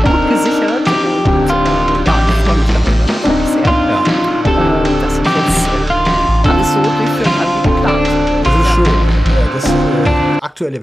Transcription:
0.03 sub bass D1, felt piano C4 D4, clean electric guitar A#4, kick, ride
0.09 felt piano D#4
0.46 ride
0.68 ride
0.85 clean electric guitar G4, snare, open hi-hat
1.25 sub bass D1, felt piano D3 C4 G4, kick, ride
1.50 clean electric guitar F4
1.66 ride
1.88 ride
2.06 sub bass A1, clean electric guitar G4, snare, open hi-hat
2.27 snare, open hi-hat
2.45 snare, open hi-hat
2.68 snare, open hi-hat
2.86 sub bass A1, snare, open hi-hat
3.08 snare, open hi-hat
3.24 sub bass D1, felt piano C4 D4, ride
3.29 felt piano D#4
3.65 clean electric guitar F4, kick, ride
4.05 snare, ride
4.45 sub bass D1, felt piano D3 C4 G4, clean electric guitar A4, kick, ride
4.85 ride
5.25 clean electric guitar G4, snare, open hi-hat
5.36 snare, open hi-hat
5.46 sub bass D1, snare, open hi-hat
5.55 snare, open hi-hat
5.65 ride
5.87 clean electric guitar F4, ride
6.05 snare, open hi-hat
6.28 sub bass A1
6.44 sub bass D1, felt piano D3 C4, clean electric guitar A4, synth texture C5, kick, ride
6.49 felt piano F4
6.84 ride
7.07 ride
7.24 clean electric guitar F4, snare, open hi-hat
7.64 sub bass D1, felt piano D3 C4 A4, kick, ride
7.88 clean electric guitar D4
8.05 ride
8.27 ride
8.45 sub bass A1, clean electric guitar F4, ride
8.85 snare, ride
9.09 snare
9.25 sub bass A1, snare, ride
9.63 sub bass D1, felt piano D3 C4, ride
9.68 felt piano F4
10.05 clean electric guitar D4, kick, ride

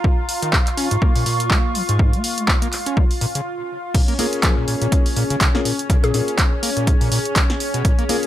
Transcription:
Already playing: analog synth pad F4, ambient pad F5 A#5
0.04 acid bass A#2, kick
0.21 ambient pad C#6
0.29 open hi-hat
0.42 acid bass D#3, closed hi-hat
0.53 acid bass A#2, kick, clap
0.67 clap, closed hi-hat
0.77 acid bass C#4, open hi-hat
0.91 acid bass G#2, closed hi-hat
1.02 acid bass A#3, kick
1.15 acid bass A#2, open hi-hat
1.26 acid bass A#2, open hi-hat
1.40 closed hi-hat
1.51 acid bass A#3, kick, clap
1.75 acid bass F3, open hi-hat
1.89 acid bass G#2, closed hi-hat
1.99 kick
2.13 acid bass A#3, closed hi-hat
2.24 open hi-hat
2.38 acid bass G#3, closed hi-hat
2.48 acid bass A#3, kick, clap
2.62 acid bass A#3, closed hi-hat
2.73 clap, open hi-hat
2.86 acid bass C#4, closed hi-hat
2.97 acid bass F3, kick
3.11 open hi-hat
3.21 acid bass A#2, open hi-hat
3.35 acid bass C#3, closed hi-hat
3.94 acid bass A#2, analog synth pad C#4, ambient pad C#4, kick, closed hi-hat, crash
4.03 ambient pad G#4
4.08 acid bass A#3, closed hi-hat
4.19 acid bass A#3, grand piano A#3 C#4 F4 G#4, open hi-hat
4.33 closed hi-hat
4.43 acid bass F3, kick, clap, closed hi-hat
4.57 acid bass A#2
4.68 acid bass A#2, open hi-hat
4.82 acid bass A#2, closed hi-hat
4.92 kick, closed hi-hat
5.06 open hi-hat
5.16 acid bass A#2, open hi-hat
5.30 acid bass C#3, closed hi-hat
5.41 acid bass C#3, kick, clap, closed hi-hat
5.55 acid bass A#3, grand piano A#3 C#4 F4 G#4, snare
5.65 acid bass A#2, open hi-hat
5.79 closed hi-hat
5.89 acid bass C#3, kick, closed hi-hat
6.03 acid bass A#2, synth pluck G#4, closed hi-hat
6.14 acid bass A#2, grand piano A#3 C#4 F4 G#4, open hi-hat
6.28 closed hi-hat
6.38 kick, clap, closed hi-hat
6.63 acid bass A#3, open hi-hat
6.77 acid bass A#2, closed hi-hat
6.87 acid bass G#2, kick, closed hi-hat
7.01 acid bass A#2, open hi-hat
7.11 acid bass A#2, open hi-hat
7.25 closed hi-hat
7.36 acid bass F3, kick, clap, closed hi-hat
7.50 snare
7.60 open hi-hat
7.74 acid bass B2, closed hi-hat
7.85 kick, closed hi-hat
7.99 acid bass A#3, closed hi-hat
8.09 acid bass A#3, grand piano A#3 C#4 F4 G#4, open hi-hat
8.23 closed hi-hat

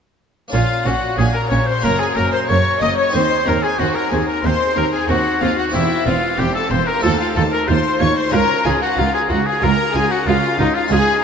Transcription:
0.48 harpsichord A#3 C#4 F4
0.52 double bass section A#1, harpsichord A#2, cello section A#2, viola section C#4, violin section F4 F5, oboe F4
0.85 double bass section A#1, harpsichord A#2, cello section A#2, viola section C#4, oboe F#4, violin section F#4 F#5
1.17 double bass section A#1, cello section A#2, harpsichord A#2, viola section C#4, oboe G#4, violin section G#4 G#5
1.33 oboe A#4, violin section A#4 A#5
1.49 double bass section A#1, harpsichord A#2, cello section A#2, viola section C#4, oboe C#5, violin section C#5 C#6
1.67 oboe C5, violin section C5 C6
1.80 cello section F#2, harpsichord A#3 C#4 F#4, viola section A#3, violin section A#4 A#5, oboe A#4
1.84 double bass section F#1, harpsichord F#2
1.99 oboe G#4, violin section G#4 G#5
2.16 double bass section F#1, cello section F#2, harpsichord F#2, viola section A#3, oboe A#4, violin section A#4 A#5
2.32 violin section C5 C6, oboe C5
2.48 double bass section F#1, harpsichord F#2, cello section F#2, viola section A#3, oboe C#5, violin section C#5 C#6
2.81 double bass section F#1, harpsichord F#2, cello section F#2, viola section A#3, violin section D#5 D#6, oboe D#5
2.97 violin section C#5 C#6, oboe C#5
3.10 harpsichord C4 D#4 F#4
3.14 harpsichord D#2, double bass section D#2, cello section D#2, viola section C4, violin section C5 C6, oboe C5
3.46 harpsichord D#2, cello section D#2, double bass section D#2, viola section C4, violin section A#4 A#5, oboe A#4
3.63 violin section G#4 G#5, oboe G#4
3.78 double bass section D#2, cello section D#2, harpsichord D#2, viola section C4, violin section F#4 F#5, oboe F#4
3.94 oboe A#4, violin section A#4 A#5
4.11 harpsichord D#2, cello section D#2, double bass section D#2, viola section C4, violin section G#4 G#5, oboe G#4
4.27 violin section A#4 A#5, oboe A#4
4.43 double bass section D#2, harpsichord D#2, cello section D#2, viola section C4, violin section C5 C6, oboe C5
4.76 harpsichord D#2, double bass section D#2, cello section D#2, viola section C4, violin section A#4 A#5, oboe A#4
4.92 violin section G#4 G#5, oboe G#4
5.08 double bass section D#2, harpsichord D#2, cello section D#2, viola section C4, violin section F#4 F#5, oboe F#4
5.41 double bass section D#2, harpsichord D#2, cello section D#2, viola section C4, violin section F4 F5, oboe F4
5.57 violin section F#4 F#5, oboe F#4
5.69 harpsichord A#3 C4 G4
5.74 double bass section E1, harpsichord E2, cello section E2, viola section C4, violin section E4 E5, oboe E4
6.06 double bass section E1, harpsichord E2, cello section E2, viola section C4, oboe F4, violin section F4 F5
6.38 double bass section E1, harpsichord E2, cello section E2, viola section C4, violin section G4 G5, oboe G4
6.54 violin section A4 A5, oboe A4
6.70 double bass section E1, harpsichord E2, cello section E2, viola section C4, oboe C5, violin section C5 C6
6.87 oboe A#4, violin section A#4 A#5
6.99 harpsichord A3 C4 F4, viola section F4, oboe A4, violin section A5
7.04 double bass section D#2, harpsichord D#2, cello section D#2, violin section A4
7.19 oboe F4, violin section F4 F5
7.35 harpsichord D#2, double bass section D#2, cello section D#2, viola section F4, violin section A4 A5, oboe A4
7.52 oboe A#4, violin section A#4 A#5
7.67 harpsichord D#2, double bass section D#2, cello section D#2, viola section F4, oboe C5, violin section C5 C6
7.99 double bass section D#2, harpsichord D#2, cello section D#2, viola section F4, violin section C#5 C#6, oboe C#5
8.16 violin section C5 C6, oboe C5
8.30 harpsichord C#2 C#4 F4, double bass section C#2, cello section C#2, viola section F4, violin section A#4 A#5, oboe A#4
8.64 double bass section C#2, harpsichord C#2, cello section C#2, viola section F4, oboe G#4, violin section G#4 G#5
8.81 oboe F#4, violin section F#4 F#5
8.96 double bass section C#2, harpsichord C#2, cello section C#2, viola section F4, violin section F4 F5, oboe F4
9.14 violin section G#4 G#5, oboe G#4
9.29 double bass section C#2, harpsichord C#2, cello section C#2, viola section F4, violin section F#4 F#5, oboe F#4
9.46 violin section G#4 G#5, oboe G#4
9.60 double bass section C#2, harpsichord C#2, cello section C#2, viola section F4, violin section A#4 A#5, oboe A#4
9.93 double bass section C#2, harpsichord C#2, cello section C#2, viola section F4, violin section G#4 G#5, oboe G#4
10.10 violin section F#4 F#5, oboe F#4
10.26 double bass section C#2, cello section C#2, harpsichord C#2, oboe F4, violin section F4 F5, viola section F4
10.58 double bass section C#2, cello section C#2, harpsichord C#2, violin section D#4 D#5, oboe D#4, viola section F4
10.74 violin section F4 F5, oboe F4
10.87 harpsichord G#3 C#4 F4, violin section G#5
10.91 double bass section C#2, cello section C#2, harpsichord C#2, viola section F4, violin section G#4, oboe G#4

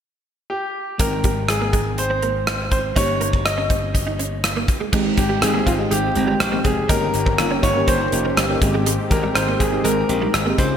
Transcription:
0.50 grand piano G4
0.98 slap bass G#1, fm electric piano G#2 G#3 C4 D#4 G5, clean electric guitar G#3, grand piano A#4, kick, closed hi-hat
1.12 muted clean electric guitar stroke
1.24 clean electric guitar G3, kick, closed hi-hat
1.49 grand piano G#4, muted clean electric guitar stroke, cross-stick, closed hi-hat
1.61 clean electric guitar A#3
1.73 clean electric guitar G#3, kick, closed hi-hat
1.98 grand piano C5, muted clean electric guitar stroke, closed hi-hat
2.10 clean electric guitar C4
2.22 clean electric guitar A#3, closed hi-hat
2.47 cross-stick, closed hi-hat
2.71 clean electric guitar C4, grand piano C5, kick, closed hi-hat
2.95 slap bass G1, fm electric piano G2 A#3 C#4 D#4 G4, clean electric guitar D#4, grand piano C#5, kick, closed hi-hat
3.08 muted clean electric guitar stroke
3.21 clean electric guitar A#3, closed hi-hat
3.33 kick
3.45 grand piano D#5, muted clean electric guitar stroke, cross-stick, closed hi-hat
3.58 clean electric guitar C#4
3.70 clean electric guitar C4, kick, closed hi-hat
3.94 muted clean electric guitar stroke, kick, closed hi-hat
4.07 clean electric guitar D#4
4.19 clean electric guitar C#4, closed hi-hat
4.44 cross-stick, closed hi-hat
4.56 clean electric guitar A#3
4.68 muted clean electric guitar stroke, kick, closed hi-hat
4.80 clean electric guitar G#3
4.93 slap bass G#1, fm electric piano G#2 G#3 C4 D#4 G4, analog synth pad D#3 G#3 C4 G4, clean electric guitar G#3, kick, crash
5.17 slap bass G#1, grand piano G4, muted clean electric guitar stroke, kick, closed hi-hat
5.29 clean electric guitar G3
5.41 slap bass G#1, fm electric piano G#3 C4 D#4 G4, grand piano G#4, muted clean electric guitar stroke, cross-stick, closed hi-hat
5.54 clean electric guitar A#3
5.66 slap bass G#1, clean electric guitar C4, grand piano F4, kick, closed hi-hat
5.79 fm electric piano G#3 C4 D#4 G4
5.91 slap bass G#1, clean electric guitar G#3, grand piano G4, closed hi-hat
6.15 slap bass G1, fm electric piano G#3 C4 D#4 G4, muted clean electric guitar stroke, closed hi-hat
6.27 clean electric guitar G3
6.40 slap bass A#1, muted clean electric guitar stroke, cross-stick, closed hi-hat
6.52 fm electric piano G#3 C4 D#4 G4, clean electric guitar A#3
6.64 slap bass F1, clean electric guitar C4, grand piano G#4, kick, closed hi-hat
6.89 slap bass G1, fm electric piano G2 A#3 C#4 D#4 G4, analog synth pad A#3 C#4, clean electric guitar D#4, grand piano A#4, kick, closed hi-hat
7.14 slap bass G1, muted clean electric guitar stroke, closed hi-hat
7.26 clean electric guitar C4, kick
7.38 slap bass G1, fm electric piano A#3 C#4 D#4 F4, muted clean electric guitar stroke, cross-stick, closed hi-hat
7.51 clean electric guitar C#4
7.63 slap bass G1, clean electric guitar D#4, grand piano C#5, kick, closed hi-hat
7.75 fm electric piano A#3 C#4 D#4 G4
7.88 slap bass G1, clean electric guitar C4, grand piano C5, kick, closed hi-hat
8.12 slap bass F1, fm electric piano A#3 C#4 D#4 G4, muted clean electric guitar stroke, closed hi-hat
8.25 clean electric guitar A#3
8.37 slap bass G1, clean electric guitar G3, cross-stick, closed hi-hat
8.49 fm electric piano A#3 C#4 D#4 G4, muted clean electric guitar stroke
8.61 slap bass G#1, fm electric piano G#2 G#3 C4 D#4 G4, analog synth pad G#3 C4, kick, closed hi-hat
8.74 clean electric guitar G#3
8.86 clean electric guitar G#3, closed hi-hat
9.11 slap bass G#1, grand piano A#4, muted clean electric guitar stroke, kick, closed hi-hat
9.23 clean electric guitar G3
9.34 slap bass G#1, fm electric piano G#3 C4 D#4 A#4, grand piano C5, muted clean electric guitar stroke, cross-stick, closed hi-hat
9.48 clean electric guitar A#3
9.59 slap bass G#1, clean electric guitar C4, grand piano G#4, kick, closed hi-hat
9.72 fm electric piano G#3 C4 D#4 G4
9.84 slap bass G#1, clean electric guitar G#3, grand piano A#4, closed hi-hat
10.09 slap bass A#1, fm electric piano G#3 C4 D#4 G4, muted clean electric guitar stroke, closed hi-hat
10.22 clean electric guitar G3
10.34 slap bass G#1, muted clean electric guitar stroke, cross-stick, closed hi-hat
10.46 fm electric piano G#3 C4 D#4 G4, clean electric guitar A#3
10.58 slap bass C#2, fm electric piano C#3 G#3 C#4 F4 G#4, analog synth pad C#3 F3 F4, clean electric guitar C4, grand piano C5, kick, closed hi-hat

